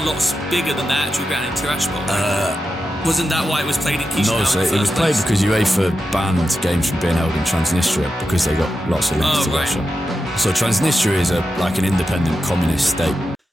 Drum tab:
CC |x-x-x-x-|x-x-----|x-x-x-x-|x-x-x-x-|
SD |----o---|----o---|--o---o-|--o---o-|
T2 |--------|------o-|--------|--------|
FT |--------|-------o|--------|--------|
BD |o-------|o-o-----|o---oo-o|----oo--|

CC |x-x-x-xx|x-x-x-x-|x-x-x-xx|x-x-x-x-|
SD |--o---o-|--o---o-|--o---o-|--o---o-|
T2 |--------|--------|--------|--------|
FT |--------|--------|--------|--------|
BD |o---oo-o|----oo--|o---oo-o|----oo--|

CC |x-x-x-x-|
SD |--o---o-|
T2 |--------|
FT |--------|
BD |o---oo--|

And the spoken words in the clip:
lot bigger than the actual ground in Tiraspol, right? Uh, wasn't that why it was played in Chisinau? No, so it was place? played because UEFA banned games from being held in Transnistria because they got lots of links oh, to right. Russia. So Transnistria is a like an independent communist state